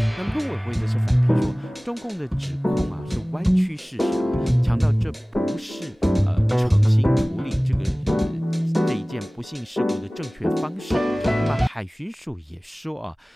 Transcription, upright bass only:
0.27 0.70 G2 medium
0.75 1.06 A2 medium
1.09 1.40 B2 medium
2.31 2.74 C#3 medium
2.79 3.09 D3 medium
3.12 3.43 E3 medium
3.46 3.58 F#3 medium
4.33 4.46 D3 medium
4.47 4.66 B2 medium
4.67 4.80 A#2 medium
4.82 5.00 A2 medium
5.01 5.09 D2 medium
6.03 6.16 F#2 medium
6.17 6.37 G2 medium
6.37 6.51 A2 medium
6.51 6.70 B2 loud
6.71 6.85 G#2 medium
6.85 7.04 A2 medium
7.05 7.17 C3 medium
7.18 7.38 E3 loud
7.38 7.51 D3 medium
7.53 7.72 C3 medium
7.73 7.85 C#3 medium
7.87 8.06 D3 medium
8.07 8.19 D#3 medium
8.21 8.84 E3 medium
10.90 11.24 G1 medium
11.24 11.58 A1 medium
11.58 11.67 B1 medium

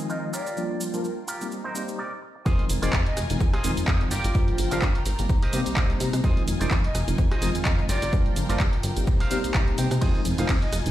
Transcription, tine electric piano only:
0.00 0.32 D#3 medium
0.00 0.32 F3 medium
0.00 0.32 G#3 medium
0.00 0.32 C4 medium
0.00 0.32 D#4 medium
0.57 0.90 F3 medium
0.57 0.91 G3 medium
0.57 0.91 A#3 medium
0.57 0.91 D4 medium
0.57 0.91 F4 medium
0.93 1.05 F3 medium
0.93 1.05 G3 medium
0.93 1.05 A#3 medium
0.93 1.06 D4 medium
0.93 1.06 F4 medium
1.41 1.61 G3 medium
1.41 1.61 A#3 medium
1.41 1.61 C4 medium
1.41 1.61 D#4 medium
1.41 1.62 G4 medium
1.74 1.98 G3 medium
1.74 1.98 A#3 medium
1.74 1.99 C4 medium
1.74 1.99 D#4 medium
1.74 1.99 G4 medium
2.46 2.79 D#3 medium
2.46 2.79 F3 medium
2.46 2.80 G#3 medium
2.46 2.80 C4 medium
2.46 2.80 D#4 loud
2.82 2.94 D#3 medium
2.82 2.94 F3 medium
2.82 2.94 G#3 medium
2.82 2.94 C4 medium
2.82 2.95 D#4 loud
3.30 3.50 D#3 medium
3.30 3.50 F3 medium
3.30 3.50 G#3 medium
3.30 3.50 C4 medium
3.30 3.50 D#4 medium
3.64 4.10 D#3 medium
3.64 4.10 F3 medium
3.64 4.10 G#3 medium
3.64 4.10 C4 medium
3.64 4.10 D#4 loud
4.35 4.68 F3 medium
4.35 4.69 G3 medium
4.35 4.69 A#3 medium
4.35 4.69 D4 medium
4.35 4.69 F4 loud
4.71 4.83 F3 medium
4.71 4.83 G3 medium
4.71 4.83 A#3 medium
4.71 4.83 D4 medium
4.71 4.84 F4 loud
5.19 5.39 G3 medium
5.19 5.39 A#3 medium
5.19 5.39 C4 medium
5.19 5.39 D#4 medium
5.19 5.39 G4 medium
5.52 6.21 G3 medium
5.52 6.21 A#3 medium
5.52 6.22 C4 medium
5.52 6.22 D#4 medium
5.52 6.22 G4 loud
6.24 6.57 D#3 medium
6.24 6.58 F3 medium
6.24 6.58 G#3 medium
6.24 6.58 C4 medium
6.24 6.58 D#4 medium
6.60 6.72 D#3 medium
6.60 6.72 F3 medium
6.60 6.72 G#3 medium
6.60 6.72 C4 medium
6.60 6.73 D#4 loud
7.08 7.28 D#3 medium
7.08 7.28 F3 medium
7.08 7.28 G#3 medium
7.08 7.28 C4 medium
7.08 7.28 D#4 medium
7.42 7.88 D#3 medium
7.42 7.88 F3 medium
7.42 7.88 G#3 medium
7.42 7.88 C4 medium
7.42 7.88 D#4 loud
8.13 8.46 F3 medium
8.13 8.46 G3 medium
8.13 8.47 A#3 medium
8.13 8.47 D4 medium
8.13 8.47 F4 loud
8.49 8.61 F3 medium
8.49 8.61 G3 medium
8.49 8.61 A#3 medium
8.49 8.61 D4 medium
8.49 8.62 F4 loud
8.96 9.17 G3 medium
8.96 9.17 A#3 medium
8.96 9.17 C4 medium
8.96 9.17 D#4 medium
8.96 9.17 G4 medium
9.30 9.99 G3 medium
9.30 9.99 A#3 medium
9.30 9.99 C4 medium
9.30 10.00 D#4 medium
9.30 10.00 G4 loud
10.02 10.35 D#3 medium
10.02 10.36 F3 medium
10.02 10.36 G#3 medium
10.02 10.36 C4 medium
10.02 10.36 D#4 loud
10.38 10.50 D#3 medium
10.38 10.50 F3 medium
10.38 10.50 G#3 medium
10.38 10.50 C4 medium
10.38 10.51 D#4 loud
10.85 10.90 D#3 medium
10.85 10.90 F3 medium
10.85 10.90 G#3 medium
10.85 10.90 C4 medium
10.85 10.90 D#4 medium

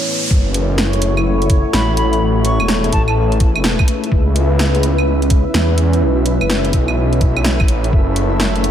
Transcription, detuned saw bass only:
0.31 1.63 F#1 loud
1.74 2.20 A1 medium
2.22 2.59 A1 medium
2.60 2.91 E1 medium
2.92 3.57 A1 medium
3.56 3.77 E1 medium
4.12 5.44 C#2 medium
5.54 6.03 E2 loud
6.02 6.39 B1 medium
6.42 6.73 F#1 medium
6.74 6.97 B1 loud
6.97 7.58 B1 medium
7.60 7.92 A1 loud
7.93 8.70 F#1 loud

